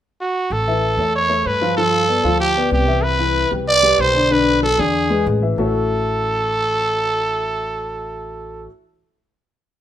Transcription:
0.21 F#4
0.50 A1 A4
0.67 E3 E4 E5
0.97 E2 A3 A4 C#5
1.15 C#5
1.29 A3 A4 C#5
1.46 G2 B4
1.61 F3 F4 F5
1.77 F3 F4 A4 F5
2.08 B3 B4 D5
2.24 D2 F3 F4 F5
2.40 G4
2.56 B3 B4 D5
2.71 C2 G4
2.88 E3 E4 E5
3.03 B4
3.19 E3 E4 E5
3.51 C2 G3 G4 B4
3.68 D5
3.83 G3 G4 B4
3.98 B1 C5
4.14 D3 D4 D5
4.30 D3 D4 B4
4.62 F#3 F#4 A4
4.78 E2 D3 D4 G#4 D5
5.10 G#3 G#4 B4
5.27 A1
5.42 E3 E4 E5
5.58 A1 A3 E4 F#4 A4 C#5 E5

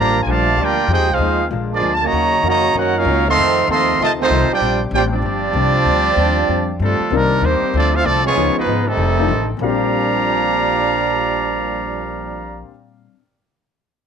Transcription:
Already playing: A1 G2 D3 F3 G3 A#3 D4 F4
0.00 G4 D5 F5 A#5
0.23 A#1 G#5
0.27 G2 D3 F3 A3 A#3 D4 G4 D5 F5 A5
0.57 D2 G2 F3 A#3 D4 G4
0.62 F4 A#4 D5 G5
0.88 F2 D#3 G#3 C4 G4
0.92 D#4 G#4 C5 G5
0.98 D#2
1.08 C2 G#3 C4 F4 G#4 F5
1.12 D#4 C5
1.18 D#2 F2 D#3 G#3 C4
1.50 A#1 A#2 D3 F3 G#3 A#3 D4 F4
1.71 F3 G#3 A#3 D4 F4 G#4 D5
1.81 D2 A#2 F3 G#3 D4
1.94 A5
2.02 C#3 F#3 A#3 F#4 C#5 D#5 A#5
2.12 D#2 C#3 D#3 A#3 C#4 D#4 F#4
2.43 F2 C#3 D#3 A#3 C#4 F#4
2.47 F#4 C#5 D#5 A#5
2.74 F#2 D#3 A#3 C#4 F#4 A#4
2.78 D#4 C#5 F#5
2.96 A#3 C#4 D#4 F4 A#4 C#5 F5
3.05 C#2 D#3 A#3 C#4 F#4
3.27 D#3 A3 C4 A4 D#5 F5 C6
3.36 F2 C3 F3 A3 C4 D#4
3.40 A4
3.67 D#2 D#3 F3 A3 C4 D#4 A4
3.72 D#5 F5 C6
3.99 D2 C3 D#3 F3 A3 C4 D#4 F4 A4 D#5 A5
4.03 C5
4.20 D#3 A3 C4 D#4 F4 C5
4.30 C2 F3 C4 D#4 A4
4.50 G3 D4 F4 G4 C5 D5 G5, muted upright bass stroke
4.60 A#1 A#2 G3 C4 D4
4.64 D4
4.91 A1 A#2 G3 C4 D4 F4 G4 C5 D5 G5
5.13 F3 G3 C4 D4 F4 G4 D5
5.22 G1 A#2 G3 C4
5.26 D4
5.53 C2 A#2 G3 C4 D4
5.85 D2 A#2 G3 C4 D4
6.16 D#2 A#2 G3 C4 D4
6.48 F2 A#2 G3 C4 D4
6.79 G2 A#2 D3 F3 G3 A3 C4 D4 F4 A4
6.83 D4
7.00 muted upright bass stroke
7.11 C2 C3 D#3 G3 A#3 C4 D4 D#4 A#4 D5
7.41 D#2 C3 D#3 G3 A#3 C4 D4 D#4 G4 C5
7.61 muted upright bass stroke
7.74 D2 D3 F3 A3 C4 D4 F4 A4 D5
7.93 A3 C4 D4 F4 A4 C5 F5
8.04 C2 D3 F3 A3 C4 D4 F4 A4 D5
8.24 F3 G#3 B3 C#4 F4 G#4 C#5
8.36 C#2 C#3 F3 B3 C#4 D#4 G#4
8.55 F3 G#3 B3 D#4 F4 B4, muted upright bass stroke
8.66 G#1 C#3 F3 B3 D#4
8.86 C3 D#3 G3 A3 C4 D#4 A4
8.97 F1 F2 D#3 A3 D4
9.19 F3 A3 D4 D#4 A4
9.28 A1 F2 D#3 A3 D4
9.57 A#1 A#2 F3 G3 D4 G4 D5 A#5
9.61 A#2 G3 A#3 C4 D4 G4 F5
9.69 C4
9.74 D4

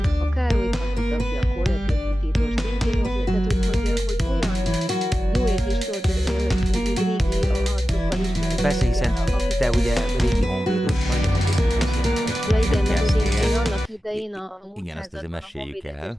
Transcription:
0.04 D2 D4 D5, kick
0.50 G1 A#3 A#4, kick
0.73 B3 B4, snare, clap
0.96 A#3 A#4
1.20 B3 B4
1.43 G1, kick
1.66 G1 G3 G4, kick
1.89 G1 D4 D5, kick
2.35 G1 A#3 A#4, kick
2.58 B3 B4, snare, clap
2.81 G1 A#3 A#4, kick, snare, clap
2.93 kick
3.05 B3 B4
3.27 F#3 F#4
3.50 F#1 F#3 F#4 A#4, kick, closed hi-hat
3.63 closed hi-hat
3.73 F#1 A#3 A#4, kick, closed hi-hat
3.86 closed hi-hat
3.97 closed hi-hat
4.09 E1, closed hi-hat
4.20 F#1 E3 E4 B4, kick, closed hi-hat
4.42 F#3 F#4 C#5, snare, clap, closed hi-hat
4.55 closed hi-hat
4.66 E3 E4, closed hi-hat
4.74 closed hi-hat
4.81 closed hi-hat
4.89 F#3 F#4 A#4, closed hi-hat
5.01 closed hi-hat
5.12 F#1 D5, kick, closed hi-hat
5.35 F#1 F#3 F#4 C#5, kick, closed hi-hat
5.47 closed hi-hat
5.58 F#1 A#3 A#4, kick, closed hi-hat
5.70 closed hi-hat
5.81 closed hi-hat
5.93 closed hi-hat
6.04 C#2 F#3 F#4, kick, open hi-hat
6.27 A#3 A#4, snare, clap, closed hi-hat
6.40 closed hi-hat
6.50 F#1 F#3 F#4, kick, snare, clap, closed hi-hat
6.58 closed hi-hat
6.63 kick, closed hi-hat
6.74 A#3 A#4, closed hi-hat
6.86 closed hi-hat
6.96 F#3 F#4, closed hi-hat
7.20 E1 E3 E4 B4, kick, closed hi-hat
7.32 closed hi-hat
7.43 B1 G3 G4, kick, closed hi-hat
7.55 closed hi-hat
7.66 closed hi-hat
7.78 closed hi-hat
7.89 E1 E3 E4 D5, kick, closed hi-hat
8.12 F#3 F#4, snare, clap, closed hi-hat
8.24 closed hi-hat
8.35 E3 E4, closed hi-hat
8.43 closed hi-hat
8.50 closed hi-hat
8.58 F#3 F#4 B4, closed hi-hat
8.70 closed hi-hat
8.81 E1 D5, kick, closed hi-hat
9.04 E1 E3 E4, kick, closed hi-hat
9.17 closed hi-hat
9.28 E1 B3 B4, kick, closed hi-hat
9.40 closed hi-hat
9.51 closed hi-hat
9.63 closed hi-hat
9.73 E1 A#3 A#4, kick, open hi-hat
9.97 B3 B4, snare, clap, closed hi-hat
10.09 closed hi-hat
10.20 E1 A#3 A#4, kick, snare, clap, closed hi-hat
10.27 closed hi-hat
10.32 kick, closed hi-hat
10.43 B3 B4
10.66 F#3 F#4 B4
10.86 B1 D3 F#3 B3 B4 D5 F#5 D6, kick, closed hi-hat, crash, downlifter
10.92 F#4
11.01 closed hi-hat
11.12 D4 D5, closed hi-hat
11.24 F#2, kick, closed hi-hat
11.35 closed hi-hat
11.41 closed hi-hat
11.47 closed hi-hat
11.53 closed hi-hat
11.58 B1 A#3 A#4, kick, closed hi-hat
11.71 closed hi-hat
11.81 B3 B4, snare, clap, closed hi-hat
11.94 closed hi-hat
12.04 A#3 A#4, closed hi-hat
12.16 closed hi-hat
12.27 B3 B4, closed hi-hat
12.35 closed hi-hat
12.43 closed hi-hat
12.51 B1, kick
12.63 closed hi-hat
12.70 B1 D3 F#3 B3 B4, kick, closed hi-hat
12.75 B3 F#4
12.86 closed hi-hat
12.97 D4 D5, closed hi-hat
13.09 B1, kick, closed hi-hat
13.20 closed hi-hat
13.26 closed hi-hat
13.32 closed hi-hat
13.37 closed hi-hat
13.43 A#3 A#4, open hi-hat
13.55 closed hi-hat
13.66 B3 B4, snare, clap, closed hi-hat
13.78 closed hi-hat

